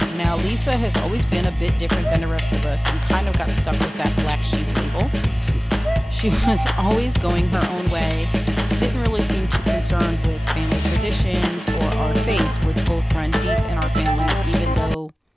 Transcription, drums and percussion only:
0.01 snare, clap, ride
0.13 snare
0.24 kick, open hi-hat
0.37 snare
0.49 ride
0.62 ride
0.72 ride
0.95 snare, clap, ride
1.19 kick, ride
1.32 snare
1.44 kick, ride
1.68 kick, ride
1.91 snare, clap, ride
2.15 kick, ride
2.39 ride
2.52 snare
2.63 ride
2.86 clap, ride
3.10 snare, ride
3.34 kick, ride
3.47 snare
3.58 kick, ride
3.72 snare
3.81 snare, clap, ride
3.94 snare
4.05 snare, ride
4.18 snare, ride
4.29 ride
4.42 ride
4.53 snare, ride
4.67 snare
4.77 snare, clap, ride
4.99 kick, ride
5.13 snare
5.24 kick, ride
5.47 kick, ride
5.72 snare, clap, ride
5.96 kick, ride
6.19 ride
6.32 snare
6.43 ride
6.67 clap, ride
6.91 snare, ride
7.15 kick, ride
7.28 snare
7.38 kick, ride
7.52 snare
7.63 snare, clap, ride
7.77 snare
7.86 kick, open hi-hat
8.00 snare
8.10 ride
8.23 ride
8.34 snare, ride
8.47 snare, ride
8.57 snare, clap, ride
8.70 snare, ride
8.82 snare, ride
9.05 kick, ride
9.19 snare, ride
9.29 snare, ride
9.53 kick, clap, ride
9.66 snare, ride
9.90 kick, ride
10.00 snare, ride
10.24 kick, ride
10.48 clap, ride
10.71 snare, ride
10.85 snare, ride
10.96 kick, ride
11.09 snare
11.20 kick, ride
11.34 snare
11.44 snare, clap, ride
11.57 snare
11.67 snare, ride
11.80 snare, ride
11.92 ride
12.05 ride
12.15 snare, ride
12.29 snare
12.39 snare, clap, ride
12.62 kick, ride
12.76 snare
12.86 kick, ride
13.10 kick, ride
13.34 snare, clap, ride
13.58 kick, ride
13.82 ride
13.95 snare
14.05 ride
14.29 clap, ride
14.53 snare, ride
14.76 kick, ride
14.90 snare

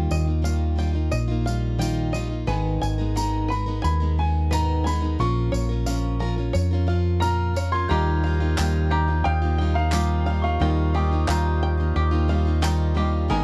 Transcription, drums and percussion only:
0.11 tambourine
0.45 tambourine
0.79 tambourine
1.12 tambourine
1.47 tambourine
1.81 tambourine
2.14 tambourine
2.49 tambourine
2.83 tambourine
3.17 tambourine
3.52 tambourine
3.84 tambourine
4.53 tambourine
4.87 tambourine
5.20 tambourine
5.54 tambourine
5.87 tambourine
6.55 tambourine
7.22 tambourine
7.56 tambourine
8.58 clap, tambourine
9.92 clap, tambourine
11.28 clap, tambourine
12.63 clap, tambourine

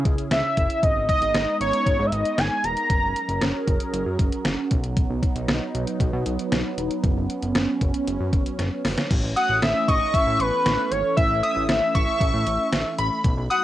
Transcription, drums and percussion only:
0.05 kick, closed hi-hat
0.18 closed hi-hat
0.31 snare, closed hi-hat
0.57 kick, closed hi-hat
0.70 closed hi-hat
0.83 kick, closed hi-hat
1.09 kick, closed hi-hat
1.22 closed hi-hat
1.34 snare, closed hi-hat
1.61 closed hi-hat
1.73 closed hi-hat
1.86 kick, closed hi-hat
2.12 closed hi-hat
2.25 closed hi-hat
2.38 snare, closed hi-hat
2.64 closed hi-hat
2.77 closed hi-hat
2.90 kick, closed hi-hat
3.16 closed hi-hat
3.29 closed hi-hat
3.41 snare, closed hi-hat
3.67 kick, closed hi-hat
3.80 closed hi-hat
3.94 closed hi-hat
4.19 kick, closed hi-hat
4.32 closed hi-hat
4.45 snare, closed hi-hat
4.71 kick, closed hi-hat
4.84 closed hi-hat
4.97 kick, closed hi-hat
5.23 kick, closed hi-hat
5.36 closed hi-hat
5.48 snare, closed hi-hat
5.75 closed hi-hat
5.87 closed hi-hat
6.00 kick, closed hi-hat
6.26 closed hi-hat
6.39 closed hi-hat
6.52 snare, closed hi-hat
6.78 closed hi-hat
6.91 closed hi-hat
7.04 kick, closed hi-hat
7.30 closed hi-hat
7.43 closed hi-hat
7.55 snare, closed hi-hat
7.81 kick, closed hi-hat
7.94 closed hi-hat
8.08 closed hi-hat
8.33 kick, closed hi-hat
8.46 closed hi-hat
8.59 snare, closed hi-hat
8.85 snare, open hi-hat
8.97 snare, closed hi-hat
9.11 kick, closed hi-hat, crash
9.37 closed hi-hat
9.62 snare, closed hi-hat
9.88 kick, closed hi-hat
10.14 kick, closed hi-hat
10.40 closed hi-hat
10.66 snare, closed hi-hat
10.92 closed hi-hat
11.17 kick, closed hi-hat
11.44 closed hi-hat
11.69 snare, closed hi-hat
11.95 kick, closed hi-hat
12.21 kick, closed hi-hat
12.47 closed hi-hat
12.73 snare, closed hi-hat
12.99 closed hi-hat
13.24 kick, closed hi-hat
13.51 closed hi-hat

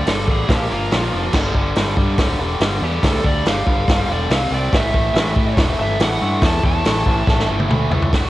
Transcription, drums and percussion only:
0.07 snare, open hi-hat
0.28 kick
0.49 kick, snare, open hi-hat
0.91 snare, open hi-hat
1.33 kick, snare, crash
1.54 kick
1.75 snare, open hi-hat
1.97 kick
2.18 kick, snare, open hi-hat
2.61 snare, open hi-hat
3.03 kick, snare, open hi-hat
3.24 kick
3.46 snare, open hi-hat
3.67 kick
3.88 kick, snare, open hi-hat
4.30 snare, open hi-hat
4.73 kick, snare, open hi-hat
4.94 kick
5.15 snare, open hi-hat
5.36 kick
5.57 kick, snare, open hi-hat
6.00 snare, open hi-hat
6.42 kick, snare, open hi-hat
6.63 kick
6.85 snare, open hi-hat
7.06 kick
7.27 kick, snare
7.40 snare
7.60 high tom
7.70 mid tom
7.91 floor tom
8.02 floor tom
8.13 kick, snare, open hi-hat

